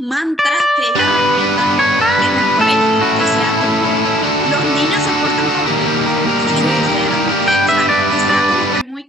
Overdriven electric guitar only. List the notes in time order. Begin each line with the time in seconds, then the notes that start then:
0.96 G3 B3 D4 B4
1.17 B3 D4 B4
1.37 G3 B3 D4 B4
1.58 G3 B3 D4 B4
1.78 G3 B3 D4 B4
1.99 G3 B3 D4 B4
2.18 G3 B3 D4
2.22 B4
2.38 B3 B4
2.42 D4
2.59 A2 A3 C#4 E4 A4
2.79 C#4 E4 A4
3.00 A3 C#4 E4 A4
3.20 A2 A3 C#4 E4 A4
3.41 A3 C#4 E4 A4
3.61 A2 A3 C#4 E4 A4
3.81 A3 C#4 E4 A4
4.03 C#4 E4 A4
4.22 D3 D4 F#4 A4
4.44 D4 F#4 A4
4.64 D3 D4 F#4 A4
4.85 D3 D4 F#4 A4
5.05 D3 D4 F#4 A4
5.24 D3 D4 F#4 A4
5.45 D3 D4 F#4 A4
5.66 D#3 G3 A#3 G4 A#4
5.85 D#3 G3 A#3 G4 A#4
6.06 G3 G4 A#4
6.25 G3 A#3 G4 A#4
6.47 D#3 G3 A#3 G4 A#4
6.67 G3 A#3 G4 A#4
6.87 D#3 G3 A#3 G4 A#4
7.07 G3 A#3 G4 A#4
7.29 G3 G4 A#4
7.48 G3 B3 D4 B4
7.68 B3 D4 B4
7.90 G3 B3 D4 B4
8.09 B3 D4 B4
8.13 G3
8.30 G3 B3 D4 B4
8.51 G3 B3 D4 B4
8.71 G3 B3 D4 B4